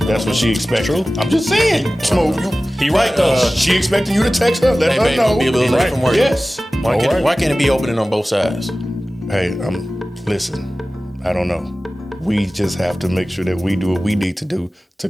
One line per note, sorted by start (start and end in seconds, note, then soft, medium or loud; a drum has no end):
0.01 0.31 A#1 loud
0.01 0.38 A3 medium
0.01 0.38 A#3 medium
0.01 0.38 D4 medium
0.01 0.38 F4 loud
0.01 0.09 D5 medium
0.01 kick loud
0.01 cross-stick loud
0.01 shaker medium
0.15 shaker medium
0.27 0.36 C5 medium
0.27 cross-stick medium
0.27 high conga medium
0.27 shaker medium
0.41 0.70 A#1 loud
0.41 0.56 A3 medium
0.41 0.56 A#3 medium
0.41 0.56 D4 medium
0.41 0.57 F4 medium
0.41 0.49 D5 medium
0.41 kick loud
0.41 shaker medium
0.53 shaker medium
0.69 0.80 A#4 medium
0.69 shaker medium
0.79 0.97 A3 medium
0.79 0.97 A#3 medium
0.79 0.97 D4 medium
0.79 0.97 F4 medium
0.79 0.88 A4 medium
0.79 kick medium
0.79 mid tom medium
0.79 open hi-hat medium
0.79 high conga medium
0.79 shaker medium
0.96 shaker loud
1.06 1.37 A1 medium
1.06 1.43 A3 medium
1.06 1.43 A#3 medium
1.06 1.43 D4 medium
1.06 1.44 F4 loud
1.06 kick medium
1.06 low conga medium
1.06 shaker medium
1.21 1.27 C5 medium
1.21 shaker medium
1.32 cross-stick medium
1.32 high conga loud
1.32 shaker medium
1.47 1.56 A#1 medium
1.47 1.62 A3 medium
1.47 1.62 A#3 medium
1.47 1.62 D4 medium
1.47 1.62 F4 medium
1.47 1.54 A#4 medium
1.47 high conga medium
1.47 shaker loud
1.59 1.79 A1 loud
1.59 1.67 D5 medium
1.59 kick medium
1.59 cross-stick loud
1.59 clap loud
1.59 shaker medium
1.73 mid tom medium
1.73 shaker medium
1.85 2.05 A#1 medium
1.85 1.93 C5 medium
1.85 cross-stick medium
1.85 high conga medium
1.85 low conga medium
1.85 shaker medium
2.00 2.06 D5 medium
2.00 shaker loud
2.11 2.42 C2 loud
2.11 2.49 G3 loud
2.11 2.49 A#3 medium
2.11 2.49 C4 medium
2.11 2.49 F4 loud
2.11 kick loud
2.11 cross-stick medium
2.11 shaker medium
2.26 shaker medium
2.38 2.46 A#4 medium
2.38 cross-stick medium
2.38 high conga medium
2.38 shaker medium
2.52 2.81 C2 loud
2.52 2.67 G3 medium
2.52 2.67 A#3 medium
2.52 2.67 C4 medium
2.52 2.67 F4 medium
2.52 2.59 C5 medium
2.52 kick loud
2.52 shaker medium
2.63 shaker medium
2.79 2.85 A4 medium
2.79 shaker soft
2.89 3.07 G3 medium
2.89 3.07 A#3 medium
2.89 3.07 C4 medium
2.89 3.07 F4 medium
2.89 kick medium
2.89 mid tom medium
2.89 open hi-hat medium
2.89 high conga medium
2.89 shaker soft
3.05 3.12 G4 medium
3.05 shaker loud
3.16 3.47 A#1 loud
3.16 3.54 G3 loud
3.16 3.54 A#3 medium
3.16 3.54 C4 medium
3.16 3.54 F4 loud
3.16 kick medium
3.16 low conga medium
3.16 shaker medium
3.31 3.43 A4 medium
3.31 shaker medium
3.42 3.51 A#4 medium
3.42 kick loud
3.42 cross-stick loud
3.42 high conga medium
3.42 shaker medium
3.57 3.66 C2 medium
3.57 3.72 G3 medium
3.57 3.72 A#3 medium
3.57 3.72 C4 medium
3.57 3.72 F4 medium
3.57 high conga medium
3.57 shaker loud
3.69 3.89 C2 loud
3.69 3.77 C5 medium
3.69 cross-stick loud
3.69 clap loud
3.69 shaker medium
3.84 mid tom loud
3.84 shaker medium
3.96 4.23 C2 medium
3.96 4.04 A#4 medium
3.96 cross-stick loud
3.96 high conga medium
3.96 low conga medium
3.96 shaker medium
4.10 4.17 G4 medium
4.10 shaker loud
4.21 4.52 F2 loud
4.21 4.59 F3 medium
4.21 4.59 A3 medium
4.21 4.59 C4 medium
4.21 4.59 E4 loud
4.21 4.30 D5 medium
4.21 kick loud
4.21 cross-stick loud
4.21 shaker medium
4.36 shaker medium
4.48 4.56 C5 medium
4.48 cross-stick medium
4.48 high conga medium
4.48 shaker medium
4.62 4.91 F2 medium
4.62 4.77 F3 medium
4.62 4.77 A3 medium
4.62 4.77 C4 medium
4.62 4.78 E4 medium
4.62 4.69 D5 medium
4.62 kick loud
4.62 shaker medium
4.74 shaker medium
4.89 4.96 C5 medium
4.89 shaker medium
5.00 5.18 F3 medium
5.00 5.18 A3 medium
5.00 5.18 C4 medium
5.00 5.18 E4 medium
5.00 5.09 A4 medium
5.00 kick medium
5.00 mid tom medium
5.00 open hi-hat medium
5.00 high conga medium
5.00 shaker soft
5.16 shaker loud
5.27 5.58 E2 loud
5.27 5.64 A3 medium
5.27 5.64 C4 medium
5.27 5.65 E4 loud
5.27 5.64 F4 medium
5.27 kick medium
5.27 low conga medium
5.27 shaker medium
5.42 5.48 C5 medium
5.42 shaker medium
5.53 cross-stick loud
5.53 high conga medium
5.53 shaker medium
5.67 5.77 F2 medium
5.67 5.82 F3 medium
5.67 5.83 A3 medium
5.67 5.83 C4 medium
5.67 5.83 E4 medium
5.67 5.75 A4 medium
5.67 high conga medium
5.67 shaker loud
5.80 5.99 E2 medium
5.80 5.88 D5 medium
5.80 kick medium
5.80 cross-stick loud
5.80 clap loud
5.80 shaker medium
5.94 mid tom loud
5.94 shaker medium
6.06 6.26 D2 loud
6.06 6.30 F3 loud
6.06 6.30 G3 medium
6.06 6.30 C4 medium
6.06 6.31 E4 loud
6.06 6.14 C5 medium
6.06 cross-stick loud
6.06 high conga medium
6.06 low conga medium
6.06 shaker medium
6.20 6.27 D5 medium
6.20 shaker loud
6.32 kick loud
6.32 cross-stick medium
6.32 shaker medium
6.47 shaker medium
6.58 6.67 A4 medium
6.58 cross-stick medium
6.58 high conga medium
6.58 shaker medium
6.73 7.02 D2 loud
6.73 6.88 F3 medium
6.73 6.88 G3 medium
6.73 6.88 C4 medium
6.73 6.88 E4 medium
6.73 6.80 C5 medium
6.73 kick loud
6.73 shaker medium
6.84 shaker medium
6.99 7.06 A4 medium
6.99 shaker medium
7.10 7.28 F3 medium
7.10 7.28 G3 medium
7.10 7.28 C4 medium
7.10 7.28 E4 medium
7.10 kick medium
7.10 open hi-hat medium
7.10 high conga medium
7.10 shaker medium
7.26 7.32 G4 medium
7.26 shaker loud
7.37 7.48 D2 medium
7.37 7.75 F3 loud
7.37 7.75 G3 medium
7.37 7.75 C4 medium
7.37 7.75 E4 loud
7.37 kick medium
7.37 low conga medium
7.37 shaker medium
7.52 7.59 A4 medium
7.52 shaker medium
7.63 7.75 C2 medium
7.63 7.72 C5 medium
7.63 kick medium
7.63 cross-stick medium
7.63 high conga medium
7.63 shaker medium
7.78 7.87 D2 medium
7.78 7.90 F3 medium
7.78 7.90 G3 medium
7.78 7.90 C4 medium
7.78 7.90 E4 medium
7.78 high conga medium
7.78 shaker loud
8.42 10.49 A#1 medium
8.42 8.80 A3 medium
8.42 8.80 A#3 medium
8.42 8.80 D4 medium
8.42 8.80 F4 loud
8.42 cross-stick medium
8.69 cross-stick medium
8.83 8.98 A3 medium
8.83 8.98 A#3 medium
8.83 8.98 D4 medium
8.83 8.99 F4 medium
9.22 9.39 A3 medium
9.22 9.39 A#3 medium
9.22 9.39 D4 medium
9.22 9.39 F4 medium
9.48 9.85 A3 medium
9.48 9.85 A#3 medium
9.48 9.86 D4 medium
9.48 9.86 F4 loud
9.75 cross-stick medium
9.89 10.04 A3 medium
9.89 10.04 A#3 medium
9.89 10.04 D4 medium
9.89 10.04 F4 medium
10.01 cross-stick medium
10.27 cross-stick medium
10.53 12.60 C2 medium
10.53 10.91 G3 medium
10.53 10.91 A#3 medium
10.53 10.91 C4 medium
10.53 10.91 F4 medium
10.53 cross-stick medium
10.79 cross-stick medium
10.94 11.09 G3 medium
10.94 11.09 A#3 medium
10.94 11.09 C4 medium
10.94 11.09 F4 medium
11.32 11.49 G3 medium
11.32 11.49 A#3 medium
11.32 11.49 C4 medium
11.32 11.49 F4 medium
11.58 11.96 G3 medium
11.58 11.96 A#3 medium
11.58 11.96 C4 medium
11.58 11.96 F4 loud
11.85 cross-stick medium
11.99 12.14 G3 medium
11.99 12.14 A#3 medium
11.99 12.14 C4 medium
11.99 12.14 F4 medium
12.12 cross-stick medium
12.38 cross-stick medium
12.63 14.23 F1 medium
12.63 13.01 F3 medium
12.63 13.01 A3 medium
12.63 13.01 C4 medium
12.63 13.01 E4 loud
12.63 cross-stick medium
12.63 shaker medium
12.78 shaker medium
12.90 cross-stick medium
12.90 shaker medium
13.04 13.19 F3 medium
13.04 13.19 A3 medium
13.04 13.19 C4 medium
13.04 13.20 E4 medium
13.04 shaker medium
13.16 shaker medium
13.32 shaker soft
13.42 13.60 F3 medium
13.42 13.60 A3 medium
13.42 13.60 C4 medium
13.42 13.60 E4 medium
13.42 shaker soft
13.58 shaker medium
13.69 14.06 F3 medium
13.69 14.06 A3 medium
13.69 14.06 C4 medium
13.69 14.07 E4 loud
13.69 shaker medium
13.84 shaker soft
13.95 cross-stick medium
13.95 shaker soft
14.09 14.23 F3 medium
14.09 14.23 A3 medium
14.09 14.23 C4 medium
14.09 14.23 E4 medium
14.09 shaker medium